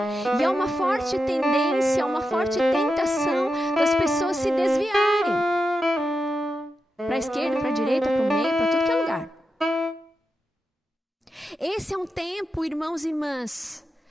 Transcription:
Already playing: G#3
0.25 B3
0.39 C4
0.53 D4
0.83 C4
0.96 B3
1.13 C4
1.42 D4
1.72 C4
2.01 B3
2.31 A3
2.59 C4
2.74 D4
2.89 E4
3.18 D4
3.32 C4
3.47 D4
3.76 E4
4.07 D4
4.29 D4
4.37 C4
4.94 G#4
5.23 F4
5.82 E4
5.97 D4
6.99 A3
7.23 C4
7.28 B3
7.42 C4 D4
7.48 C4
7.55 D4
7.87 C4
8.01 C4
8.30 D4
8.44 E4
9.61 E4

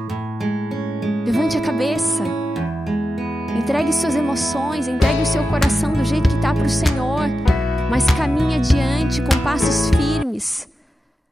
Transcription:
0.10 A2
0.40 G#3
0.71 C#4
1.02 G#3
1.33 E4
1.64 C#4
1.95 E4
2.25 C#4
2.56 E2
2.86 G#3
3.18 B3
3.48 G#3
3.79 E4
4.09 B3
4.41 E4
4.72 B3
5.00 A1 A2 A3 C#4 E4 G#4, kick, crash
5.04 E5
5.33 C#4
5.50 A1
5.63 G#3, kick, clap
5.94 A1 E4
6.25 A1 C#4, kick
6.56 G#3
6.86 C#4, kick, clap
7.17 G#3
7.45 B1 B2 B3 E4 F#4, kick
7.50 E5
7.78 E4
7.95 C#2
8.09 B3, kick, clap
8.39 B1 F#4
8.70 B1 E4, kick
9.01 B3
9.30 E4, kick, clap
9.60 A1 A2 A3 E4 G#4
9.64 C#5
9.93 A2 G#4, kick

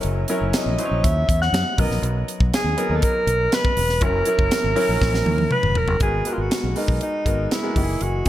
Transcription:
Already playing: F#3 C#4 E4 A#4
0.03 F#1, closed hi-hat
0.28 F#3 C#4 E4 A#4, closed hi-hat
0.41 F#1
0.53 D#5, snare, closed hi-hat
0.66 A#1
0.78 F#3 C#4 E4 C5, closed hi-hat
0.85 C#5
0.91 A#1
1.04 D#2 E5, kick, closed hi-hat
1.29 E2, kick, closed hi-hat
1.41 F#5, snare
1.53 F#2, snare, closed hi-hat
1.77 B1 F#3 B3 C#4 A#4 D#5, kick, open hi-hat
1.85 D#4
1.90 A#1, snare
2.02 B1, closed hi-hat
2.28 closed hi-hat
2.40 B1, kick
2.54 G#4, snare, closed hi-hat
2.64 D#2
2.77 F#3 B3 D#4 A#4, closed hi-hat
2.90 D#2 F#3 B3 D#4 A#4
2.96 A4
3.02 A#4, kick, closed hi-hat
3.27 B1, closed hi-hat
3.52 B4, snare, closed hi-hat
3.65 kick
3.77 E1, open hi-hat
3.89 snare
4.01 F#1 F#3 C#4 E4 A#4, kick, closed hi-hat
4.25 F#3 C#4 E4 A#4, closed hi-hat
4.39 F#1, kick
4.51 snare, closed hi-hat
4.64 G#1
4.75 F#3 C#4 E4 A#4, open hi-hat
4.89 A#1
5.02 A#1, kick, snare
5.14 snare
5.26 D#2, high tom
5.38 high tom
5.51 B4, mid tom
5.63 F#1, mid tom
5.75 E1 A#4, floor tom
5.88 F#1, floor tom
6.00 G#1 G#3 B3 F#4 G#4 A#4, kick, closed hi-hat
6.25 G#3 B3 F#4 A#4, closed hi-hat
6.33 F4
6.38 G#1 F#4
6.51 snare, closed hi-hat
6.64 B1
6.75 G#3 B3 D#4 F#4 A#4, open hi-hat
6.88 B1, kick
7.01 D#4, closed hi-hat
7.25 G#1 G#3 B3 F#4 A#4, kick, closed hi-hat
7.51 E4, snare, closed hi-hat
7.63 G#3 B3 F#4 A#4
7.76 F#1 E3 A#3 D#4 G4, kick, open hi-hat
7.83 G#4
8.01 F#1 F#4, closed hi-hat
8.25 E3

